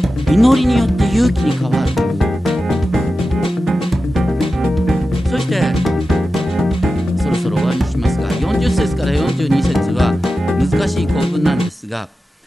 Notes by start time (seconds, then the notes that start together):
0.03 C2, closed hi-hat, high conga, low conga
0.16 D3, snare, closed hi-hat
0.26 C2 D#3 F3 A#3 C4 G4, kick, closed hi-hat, high conga
0.40 A#3 D#4 G4, snare, closed hi-hat
0.51 D#3, snare, closed hi-hat, high conga
0.64 C2 A#3 C4 G4, kick
0.75 F3 A#3 D#4 F4, snare, closed hi-hat, high conga, low conga
0.88 kick, high conga
0.99 D#3 A#3 C4 G4, kick, open hi-hat, high conga, low conga
1.12 C2, snare, closed hi-hat
1.24 F3, closed hi-hat, high conga, low conga
1.36 F3 A#3 C4 G4, kick, snare, closed hi-hat
1.47 C3, snare, closed hi-hat
1.61 D#3
1.72 D#3 A#3 C4 G4, closed hi-hat, high conga
1.85 kick, snare, closed hi-hat, high conga
1.97 G2 A#3 D#4 A#4, closed hi-hat, high conga, low conga
2.09 D#3, closed hi-hat
2.20 F2 D#3 F3 G#3 A#3 C4 D#4 G4 G#4, kick, closed hi-hat, high conga
2.34 closed hi-hat
2.45 D#3 A#3 D#4 A#4, snare, closed hi-hat, high conga
2.57 F2 G#3 C4 G#4, closed hi-hat
2.69 F3 A#3 D#4 G4, snare, closed hi-hat, high conga, low conga
2.82 kick, closed hi-hat, high conga
2.93 D#3 G#3 A#3 C4 D#4 G4 G#4, kick, open hi-hat, low conga
3.07 F2, closed hi-hat
3.18 F3, snare, closed hi-hat, high conga, low conga
3.30 F3 G#3 C4 G#4, kick, closed hi-hat
3.42 F3, snare, closed hi-hat
3.56 D#3, closed hi-hat
3.67 D#3 G#3 C4 G#4, closed hi-hat, high conga
3.80 muted clean electric guitar stroke, snare, closed hi-hat
3.91 C2, closed hi-hat, high conga, low conga
4.04 D3, closed hi-hat
4.15 C2 D#3 F3 A#3 C4 G4, kick, closed hi-hat, high conga
4.28 A#3 D#4 G4, closed hi-hat
4.40 D#3, snare, closed hi-hat, high conga
4.53 C2 A#3 C4 G4, kick
4.64 F3 A#3 D#4 A#4, closed hi-hat, high conga
4.77 kick, high conga
4.87 D#3 A#3 C4 G4, kick, open hi-hat, high conga, low conga
5.01 C2, closed hi-hat
5.12 F3, snare, closed hi-hat, high conga, low conga
5.25 F3 A#3 C4 G4, kick, closed hi-hat
5.37 C3, snare, closed hi-hat
5.49 D#3, snare
5.61 D#3 A#3 C4 G4, closed hi-hat, high conga
5.74 F3, kick, snare, closed hi-hat, high conga
5.85 D#2 A#3 D#4 G4, closed hi-hat, high conga, low conga
5.98 D#3, snare, closed hi-hat
6.09 F2 D#3 F3 G#3 A#3 C4 D#4 G4 G#4, kick, snare, closed hi-hat, high conga
6.23 closed hi-hat
6.34 D#3 A#3 D#4 G4, snare, closed hi-hat, high conga
6.46 F2 G#3 C4 G#4, snare, closed hi-hat
6.59 F3 A#3 D#4 G4, closed hi-hat, high conga, low conga
6.71 kick, snare, closed hi-hat, high conga
6.83 D#3 G#3 A#3 C4 D#4 F4 G#4, kick, open hi-hat, high conga, low conga
6.95 F2, snare, closed hi-hat
7.08 F3, closed hi-hat, high conga
7.19 F3 G#3 C4 G#4, kick, closed hi-hat
7.31 F3, snare, closed hi-hat
7.45 D#3, closed hi-hat
7.55 D#3 G#3 C4 G#4, snare, closed hi-hat, high conga
7.69 muted clean electric guitar stroke, snare, closed hi-hat
7.80 C2, closed hi-hat, high conga, low conga
7.95 D3, closed hi-hat
8.04 C2 D#3 F3 A#3 C4 G4, kick, closed hi-hat, high conga
8.19 A#3 D#4 G4, closed hi-hat
8.30 D#3, snare, closed hi-hat, high conga
8.41 C2 C4 G4, kick
8.53 F3 A#3 D#4 G4, closed hi-hat, high conga, low conga
8.66 kick, snare, high conga
8.77 D#3 A#3 C4 G4, kick, open hi-hat, high conga, low conga
8.91 C2, closed hi-hat
9.02 F3, closed hi-hat, high conga
9.15 F3 A#3 C4 G4, kick, snare, closed hi-hat
9.27 C3, snare, closed hi-hat
9.39 D#3
9.50 D#3 A#3 C4 G4, closed hi-hat, high conga
9.63 F3, kick, snare, closed hi-hat
9.74 G2 A#3 D#4 G4, closed hi-hat, high conga, low conga
9.88 D#3, closed hi-hat
9.99 F2 D#3 F3 G#3 A#3 C4 D#4 G4, muted clean electric guitar stroke, kick, closed hi-hat
10.12 closed hi-hat
10.23 A#3 D#4 G4, muted clean electric guitar stroke, snare, closed hi-hat, high conga
10.36 F2 G#3 C4 G#4, closed hi-hat
10.48 F3 A#3 D#4 G4, closed hi-hat, high conga
10.60 kick, closed hi-hat, high conga
10.72 D#3 G#3 A#3 C4 D#4 G#4, kick, open hi-hat, low conga
10.85 F2, closed hi-hat
10.96 F3, closed hi-hat, high conga, low conga
11.08 F3 G#3 C4 G#4, kick, closed hi-hat
11.20 F3, snare, closed hi-hat
11.33 D#3, closed hi-hat
11.45 D#3 G#3 C4 G#4, closed hi-hat, high conga
11.57 F3, snare, closed hi-hat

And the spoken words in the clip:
祈りによって勇気に変わるんです。そして そろそろ終わりにしますが40節から42節は 難しい構文なんですが